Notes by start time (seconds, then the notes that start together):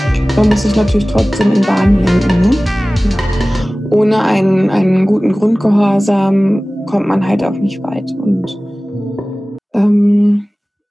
Already playing: C4 G4 D5
0.04 C2 C3 C4, kick
0.09 E4 A#4
0.29 cross-stick, open hi-hat
0.44 kick, closed hi-hat
0.51 cross-stick
0.66 closed hi-hat
0.74 open hi-hat
0.88 kick, closed hi-hat
0.96 G1
1.15 C3 C4, kick, open hi-hat
1.20 E4 C5
1.33 cross-stick, closed hi-hat
1.41 cross-stick
1.55 closed hi-hat
1.63 G4, open hi-hat
1.77 closed hi-hat
1.81 A#1 A#2 A#3, kick
1.87 D4 A4
2.05 F4 A4, cross-stick, open hi-hat
2.14 A#3
2.21 F4, closed hi-hat
2.30 cross-stick
2.44 closed hi-hat
2.52 open hi-hat
2.66 G4 D5, kick, closed hi-hat
2.96 F1, kick, open hi-hat
3.11 closed hi-hat
3.19 cross-stick
3.33 closed hi-hat
3.39 A#2 A#3 D4, cross-stick, open hi-hat
3.43 C5
3.55 cross-stick, closed hi-hat
3.59 D3 C4
3.65 E4 F4
3.81 C4
3.86 cross-stick
4.00 closed hi-hat
4.19 F3 E5, closed hi-hat
4.44 closed hi-hat
4.88 cross-stick, closed hi-hat
5.11 closed hi-hat
5.33 closed hi-hat
5.64 cross-stick
5.77 closed hi-hat
6.00 closed hi-hat
6.22 closed hi-hat
6.66 closed hi-hat
6.88 closed hi-hat
7.11 cross-stick, closed hi-hat
7.15 C3 C4
7.21 E4 A#4
7.41 cross-stick
7.55 closed hi-hat
7.63 A#4
7.77 closed hi-hat
7.99 closed hi-hat
8.44 cross-stick, closed hi-hat
8.66 closed hi-hat
8.88 closed hi-hat
8.92 A#2 A#3
8.98 D4 A4
9.10 A4
9.19 cross-stick
9.33 closed hi-hat
9.55 closed hi-hat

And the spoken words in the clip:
man muss es natürlich trotzdem in Bahnen lenken. Ne? Ja. Ohne einen, einen guten Grundgehorsam kommt man halt auch nicht weit. Und ähm,